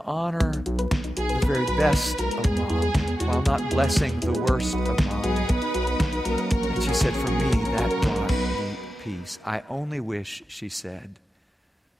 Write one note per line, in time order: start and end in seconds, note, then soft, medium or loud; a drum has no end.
0.40 0.60 B1 loud
0.40 0.49 B3 loud
0.40 kick loud
0.40 closed hi-hat medium
0.53 0.58 D#4 medium
0.53 closed hi-hat soft
0.66 0.86 B1 loud
0.66 0.84 F#3 loud
0.66 0.84 B3 medium
0.66 0.84 D#4 medium
0.66 0.74 F#4 medium
0.66 0.84 B4 loud
0.66 closed hi-hat soft
0.79 0.91 B4 loud
0.79 closed hi-hat soft
0.91 1.11 B1 medium
0.91 1.00 B3 medium
0.91 kick loud
0.91 snare loud
0.91 closed hi-hat medium
1.04 1.13 D#4 medium
1.04 closed hi-hat soft
1.17 1.37 B1 medium
1.17 1.35 F#3 medium
1.17 1.35 B3 medium
1.17 1.35 D#4 medium
1.17 1.25 F#4 medium
1.17 1.35 G#4 loud
1.17 1.41 G#4 loud
1.17 closed hi-hat medium
1.29 1.35 B4 medium
1.29 closed hi-hat soft
1.42 1.52 B1 loud
1.42 1.51 B3 loud
1.42 2.18 B4 loud
1.42 kick loud
1.42 closed hi-hat loud
1.55 1.60 D#4 medium
1.55 closed hi-hat soft
1.67 1.87 B1 medium
1.67 1.96 F#3 medium
1.67 1.96 B3 medium
1.67 1.96 D#4 medium
1.67 1.76 F#4 medium
1.67 closed hi-hat medium
1.80 1.92 B4 medium
1.80 closed hi-hat soft
1.93 2.13 B1 medium
1.93 2.02 B3 medium
1.93 kick loud
1.93 snare loud
1.93 closed hi-hat medium
2.06 2.14 D#4 medium
2.06 closed hi-hat soft
2.18 2.28 B1 medium
2.18 2.66 G#3 medium
2.18 2.66 B3 medium
2.18 2.66 E4 medium
2.18 2.27 F#4 medium
2.18 2.44 A#4 loud
2.18 closed hi-hat medium
2.31 2.36 B4 medium
2.31 closed hi-hat soft
2.44 2.64 E2 loud
2.44 2.52 G#3 loud
2.44 2.68 G#4 loud
2.44 kick loud
2.44 closed hi-hat medium
2.57 2.62 B3 medium
2.57 closed hi-hat soft
2.69 2.89 E2 loud
2.69 2.87 G#3 loud
2.69 2.87 B3 medium
2.69 2.78 E4 medium
2.69 2.87 E4 medium
2.69 3.17 G#4 loud
2.69 2.87 B4 loud
2.69 closed hi-hat soft
2.82 2.94 G#4 loud
2.82 closed hi-hat soft
2.94 3.15 E2 medium
2.94 3.03 G#3 medium
2.94 kick loud
2.94 snare loud
2.94 closed hi-hat medium
3.08 3.16 B3 medium
3.08 closed hi-hat soft
3.20 3.40 E2 medium
3.20 3.38 G#3 medium
3.20 3.38 B3 medium
3.20 3.29 E4 medium
3.20 3.38 E4 medium
3.20 3.46 F#4 medium
3.20 3.38 G#4 loud
3.20 closed hi-hat medium
3.33 3.38 G#4 medium
3.33 closed hi-hat soft
3.46 3.56 E2 medium
3.46 3.54 G#3 loud
3.46 4.18 G#4 medium
3.46 kick loud
3.46 closed hi-hat medium
3.58 3.63 B3 medium
3.58 closed hi-hat soft
3.71 3.91 E2 medium
3.71 4.00 G#3 medium
3.71 4.00 B3 medium
3.71 3.79 E4 medium
3.71 4.00 E4 medium
3.71 4.00 B4 loud
3.71 closed hi-hat medium
3.84 3.96 G#4 loud
3.84 closed hi-hat soft
3.96 4.16 E2 medium
3.96 4.05 G#3 medium
3.96 kick loud
3.96 snare loud
3.96 closed hi-hat medium
4.09 4.18 B3 medium
4.09 closed hi-hat soft
4.22 4.32 E2 medium
4.22 4.70 F#3 loud
4.22 4.70 B3 medium
4.22 4.70 D#4 medium
4.22 4.30 E4 medium
4.22 4.70 B4 loud
4.22 closed hi-hat medium
4.35 4.40 G#4 medium
4.35 closed hi-hat soft
4.47 4.68 B1 loud
4.47 4.56 B3 loud
4.47 6.49 B4 medium
4.47 6.49 D#5 medium
4.47 8.25 F#5 medium
4.47 6.49 D#6 medium
4.47 kick loud
4.47 closed hi-hat medium
4.60 4.65 D#4 medium
4.60 closed hi-hat soft
4.73 4.93 B1 loud
4.73 4.91 F#3 loud
4.73 4.91 B3 medium
4.73 4.91 D#4 medium
4.73 4.81 F#4 medium
4.73 4.91 B4 loud
4.73 closed hi-hat soft
4.85 4.98 B4 loud
4.85 closed hi-hat soft
4.98 5.18 B1 medium
4.98 5.07 B3 medium
4.98 kick loud
4.98 snare loud
4.98 closed hi-hat medium
5.11 5.19 D#4 medium
5.11 closed hi-hat soft
5.23 5.43 B1 medium
5.23 5.42 F#3 medium
5.23 5.42 B3 medium
5.23 5.42 D#4 medium
5.23 5.32 F#4 medium
5.23 5.47 G#4 loud
5.23 5.42 G#4 loud
5.23 closed hi-hat medium
5.36 5.41 B4 medium
5.36 closed hi-hat soft
5.49 5.59 B1 loud
5.49 5.57 B3 loud
5.49 6.25 B4 loud
5.49 kick loud
5.49 closed hi-hat medium
5.62 5.67 D#4 medium
5.62 closed hi-hat soft
5.74 5.94 B1 medium
5.74 6.03 F#3 medium
5.74 6.03 B3 medium
5.74 6.03 D#4 medium
5.74 5.83 F#4 medium
5.74 6.03 B4 loud
5.74 closed hi-hat medium
5.87 5.99 B4 loud
5.87 closed hi-hat soft
6.00 6.20 B1 medium
6.00 6.08 B3 medium
6.00 kick loud
6.00 snare loud
6.00 closed hi-hat medium
6.13 6.21 D#4 medium
6.13 closed hi-hat soft
6.25 6.35 B1 medium
6.25 6.73 F#3 loud
6.25 6.73 A#3 medium
6.25 6.73 C#4 medium
6.25 6.34 F#4 medium
6.25 6.49 A#4 loud
6.25 6.73 A#4 loud
6.25 closed hi-hat medium
6.38 6.43 B4 medium
6.38 closed hi-hat soft
6.50 6.71 A#1 loud
6.50 6.59 A#3 loud
6.50 6.86 A#4 loud
6.50 8.27 A#4 medium
6.50 8.27 C#5 medium
6.50 8.27 C#6 medium
6.50 kick loud
6.50 closed hi-hat medium
6.63 6.68 C#4 medium
6.63 closed hi-hat soft
6.76 6.96 A#1 loud
6.76 6.94 F#3 loud
6.76 6.94 A#3 medium
6.76 6.94 C#4 medium
6.76 6.85 F#4 medium
6.76 6.94 A#4 loud
6.76 closed hi-hat soft
6.88 7.26 G#4 loud
6.88 7.01 A#4 loud
6.88 closed hi-hat soft
7.01 7.21 A#1 medium
7.01 7.10 A#3 medium
7.01 kick loud
7.01 snare loud
7.01 closed hi-hat medium
7.14 7.23 C#4 medium
7.14 closed hi-hat soft
7.27 7.47 A#1 medium
7.27 7.45 F#3 medium
7.27 7.45 A#3 medium
7.27 7.45 C#4 medium
7.27 7.35 F#4 medium
7.27 7.50 G#4 medium
7.27 7.45 G#4 loud
7.27 closed hi-hat medium
7.40 7.45 A#4 medium
7.40 closed hi-hat soft
7.52 7.72 A#1 medium
7.52 7.61 A#3 loud
7.52 8.29 A#4 medium
7.52 kick loud
7.52 closed hi-hat medium
7.65 7.70 C#4 medium
7.65 closed hi-hat soft
7.78 7.88 A#1 loud
7.78 8.26 F#3 medium
7.78 8.26 A#3 medium
7.78 8.26 C#4 medium
7.78 7.86 F#4 medium
7.78 8.26 A#4 loud
7.78 closed hi-hat medium
7.91 8.03 A#4 loud
7.91 closed hi-hat soft
8.02 8.23 A#1 medium
8.02 8.12 A#3 medium
8.02 kick loud
8.02 snare loud
8.02 closed hi-hat medium
8.16 8.24 C#4 medium
8.16 closed hi-hat soft
8.29 8.53 B1 loud
8.29 8.48 F#3 medium
8.29 8.52 B3 medium
8.29 8.48 B3 medium
8.29 8.48 D#4 medium
8.29 8.52 F#4 medium
8.29 8.48 B4 medium
8.29 8.52 B4 medium
8.29 8.52 D#5 medium
8.29 8.52 B5 medium
8.29 kick loud
8.29 crash medium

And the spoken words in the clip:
honor the very best of mom while not blessing the worst of mom. And she said, For me, that brought deep peace. I only wish, she said,